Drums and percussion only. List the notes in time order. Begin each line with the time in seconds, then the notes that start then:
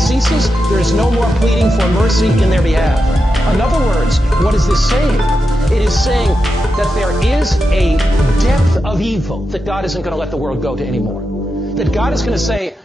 0.06 kick, closed hi-hat
0.26 clap, closed hi-hat, ride
0.45 kick, cross-stick, closed hi-hat
0.64 closed hi-hat
0.84 closed hi-hat
1.03 kick, closed hi-hat, ride
1.13 clap
1.22 cross-stick, closed hi-hat
1.32 kick
1.42 closed hi-hat
1.61 closed hi-hat
1.80 clap, closed hi-hat, ride
2.00 cross-stick, closed hi-hat
2.10 cross-stick
2.19 closed hi-hat
2.39 closed hi-hat
2.58 kick, closed hi-hat, ride
2.77 cross-stick, closed hi-hat
2.87 kick
2.97 closed hi-hat
3.16 kick, closed hi-hat
3.35 clap, closed hi-hat, ride
3.55 kick, cross-stick, closed hi-hat
3.74 closed hi-hat
3.93 closed hi-hat
4.13 kick, closed hi-hat, ride
4.32 cross-stick, closed hi-hat
4.42 kick
4.51 closed hi-hat
4.71 closed hi-hat
4.90 clap, closed hi-hat, ride
5.09 cross-stick, closed hi-hat
5.19 cross-stick
5.29 closed hi-hat
5.48 closed hi-hat
5.67 kick, closed hi-hat, ride
5.87 cross-stick, closed hi-hat
5.97 kick
6.06 closed hi-hat
6.26 kick, closed hi-hat
6.45 clap, closed hi-hat, ride
6.64 kick, cross-stick, closed hi-hat
6.84 closed hi-hat
7.03 closed hi-hat
7.22 kick, closed hi-hat, ride
7.32 clap
7.42 cross-stick, closed hi-hat
7.51 kick
7.61 closed hi-hat
7.80 kick, closed hi-hat
8.00 clap, closed hi-hat, ride
8.19 cross-stick, closed hi-hat
8.29 cross-stick
8.38 closed hi-hat, high tom
8.48 high tom
8.58 closed hi-hat
8.67 mid tom
8.77 closed hi-hat, crash
9.16 closed hi-hat
9.54 clap
9.74 closed hi-hat
9.93 closed hi-hat
10.13 closed hi-hat
10.32 closed hi-hat
10.51 closed hi-hat
10.71 closed hi-hat
10.90 closed hi-hat
11.09 clap
11.29 closed hi-hat
11.48 closed hi-hat
11.67 closed hi-hat
11.87 closed hi-hat
12.06 closed hi-hat
12.26 closed hi-hat
12.45 closed hi-hat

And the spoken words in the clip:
ceases, there is no more pleading for mercy in their behalf. In other words, what is this saying? It is saying that there is a depth of evil that God isn't going to let the world go to anymore. That God is going to say,